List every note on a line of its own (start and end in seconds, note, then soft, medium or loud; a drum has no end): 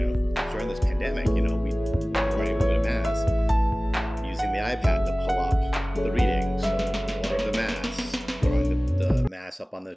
0.00 0.78 D1 loud
0.00 1.28 E3 medium
0.00 1.28 B3 medium
0.00 1.28 F#4 medium
0.00 1.05 G#4 medium
0.00 0.37 D5 loud
0.15 kick medium
0.37 0.58 D5 medium
0.37 0.58 B5 medium
0.37 clap loud
0.37 closed hi-hat medium
0.59 1.02 B4 medium
0.59 1.02 G#5 medium
0.59 closed hi-hat soft
0.82 1.25 E1 loud
0.82 kick medium
0.82 closed hi-hat medium
1.04 1.25 G#4 medium
1.04 1.47 E5 medium
1.24 1.91 A1 loud
1.24 2.00 A3 medium
1.24 2.01 E4 medium
1.24 2.01 G#4 medium
1.24 2.01 B4 medium
1.24 2.02 C#5 loud
1.24 kick loud
1.24 closed hi-hat medium
1.48 closed hi-hat soft
1.71 closed hi-hat soft
1.86 closed hi-hat soft
1.94 2.58 G#1 loud
1.94 kick medium
2.01 closed hi-hat soft
2.16 2.59 C#5 medium
2.16 clap loud
2.16 closed hi-hat medium
2.31 closed hi-hat medium
2.37 2.52 A3 medium
2.37 2.53 E4 medium
2.37 2.53 G#4 medium
2.37 2.54 B4 medium
2.37 2.54 E5 medium
2.46 closed hi-hat medium
2.59 3.08 A1 loud
2.59 3.80 A3 medium
2.59 3.80 E4 medium
2.59 3.80 G#4 medium
2.59 3.81 B4 medium
2.59 3.07 C#5 medium
2.59 3.81 E5 medium
2.59 kick medium
2.59 closed hi-hat medium
2.84 closed hi-hat medium
3.05 3.27 G#1 loud
3.05 3.47 E5 loud
3.05 closed hi-hat medium
3.28 4.81 A1 medium
3.28 kick medium
3.28 closed hi-hat medium
3.49 4.42 A5 loud
3.49 kick medium
3.49 closed hi-hat medium
3.73 kick medium
3.94 clap loud
3.94 closed hi-hat medium
4.17 closed hi-hat soft
4.39 4.86 F#5 loud
4.39 closed hi-hat medium
4.83 5.49 F#1 loud
4.83 5.58 F#3 medium
4.83 5.59 C#4 medium
4.83 5.59 G#4 medium
4.83 5.60 A4 medium
4.83 5.26 E5 loud
4.83 5.60 E5 medium
4.83 kick loud
4.83 closed hi-hat medium
5.06 closed hi-hat soft
5.29 6.15 F#5 loud
5.29 closed hi-hat medium
5.50 6.16 F#1 loud
5.50 kick medium
5.50 closed hi-hat soft
5.74 clap loud
5.74 closed hi-hat medium
5.95 6.11 F#3 medium
5.95 6.11 C#4 medium
5.95 6.12 G#4 medium
5.95 6.12 A4 medium
5.95 6.12 C#5 medium
5.95 closed hi-hat soft
6.17 8.39 F#1 loud
6.17 7.38 F#3 medium
6.17 7.38 C#4 medium
6.17 7.38 G#4 medium
6.17 7.39 A4 medium
6.17 7.39 B4 medium
6.17 6.60 F#5 medium
6.17 kick medium
6.17 closed hi-hat medium
6.42 closed hi-hat medium
6.63 7.32 E5 medium
6.63 snare medium
6.63 closed hi-hat medium
6.79 snare medium
6.87 closed hi-hat medium
6.94 snare medium
7.08 snare medium
7.08 closed hi-hat medium
7.24 snare medium
7.30 7.94 C#5 medium
7.39 snare medium
7.53 snare medium
7.53 closed hi-hat medium
7.69 snare medium
7.76 closed hi-hat soft
7.84 snare medium
7.98 snare medium
7.98 closed hi-hat soft
8.13 snare loud
8.20 closed hi-hat medium
8.28 snare medium
8.42 8.89 B1 loud
8.42 9.17 B2 medium
8.42 9.17 B3 medium
8.42 9.18 D4 medium
8.42 9.18 A4 medium
8.42 8.50 C5 medium
8.42 kick loud
8.42 closed hi-hat medium
8.51 9.22 C#5 medium
8.65 closed hi-hat soft
8.88 9.09 F#2 medium
8.88 closed hi-hat soft
9.03 closed hi-hat soft
9.10 9.28 B2 loud
9.10 kick medium
9.17 closed hi-hat soft